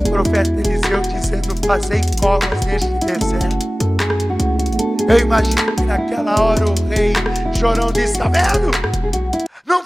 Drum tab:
HH |x-----------x-----x-----x-----------x-----------x-----------x-----------x-----------x---x---x---|x-----------x-----------x--x--x--x--x-----------x-----------x-----------x-----------x---x---x---|x-----------x-----x-----x-----------x-----------x-----------x-----------x-----------x---x---x---|x-----------x-----------x-----------x---x---x---x-----------x-----------------------------------|
CP |------------------------------------------------x-----------------------------------------------|------------------------------------------------x-----------------------------------------------|------------------------------------------------x-----------------------------------------------|------------------------------------------------x-----------------------------------------------|
SD |------------------------------------------------r-----r-----------------------------------------|------------------------------------------------r-----r-----------------------------------------|------------------------------------------------r-----r-----------------------------------------|------------------------------------------------------r-----------------------------------------|

HH |x-----------x-----x-----x-----------x-----------x-----------x-----------x-----------x---x---x---|x-----------x-----------x--x--x--x--x-----------x-----------x-----------x-----------x---x-------|
CP |------------------------------------------------x-----------------------------------------------|------------------------------------------------x-----------------------------------------------|
SD |------------------------------------------------r-----r-----------------------------------------|------------------------------------------------r-----r-----------------------------------------|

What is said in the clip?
profeta Eliseu dizendo: Fazei covas neste deserto. Eu imagino que naquela hora o rei Jorão disse: Está vendo? Não